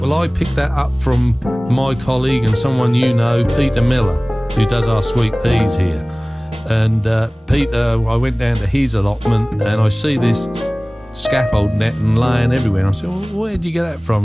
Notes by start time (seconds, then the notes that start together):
Already playing: F2 A3 C4 D#4 F#4 A4
0.42 C2, brush sweep, snare, hi-hat pedal
1.11 snare
1.42 A#1 G3 C4 F4, brush sweep
1.46 A4
2.29 A4
2.44 A1, brush sweep, snare, hi-hat pedal
2.53 A#4
2.79 A4
3.03 C5
3.29 C#5
3.45 F1 D4 G4 A#4, brush sweep, snare
3.52 D5
3.78 C5
4.01 A4
4.30 G#4
4.49 brush sweep, snare, hi-hat pedal
4.56 G4
4.82 A#4
5.05 A4
5.16 snare
5.33 C5
5.46 D#2 F3 A#3 D#4, brush sweep, snare
5.52 G5
5.59 A#4
6.52 brush sweep, snare, hi-hat pedal
7.52 A#1, brush sweep, snare
7.60 A#4
8.55 brush sweep, snare, hi-hat pedal
9.20 snare
9.25 G#4
9.52 G#1, brush sweep
9.61 C5
10.17 F3 A#3 D#4
10.22 G4
10.55 brush sweep, snare, hi-hat pedal
10.61 C#5
11.25 D#5
11.52 D#2, brush sweep
12.22 C4 G4
12.56 brush sweep, snare, hi-hat pedal
13.22 snare
13.54 E2, brush sweep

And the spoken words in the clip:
Well, I picked that up from my colleague and someone you know, Peter Miller, who does our sweet peas here. And uh, Peter, I went down to his allotment and I see this scaffold net and laying everywhere. And I said, well, where did you get that from?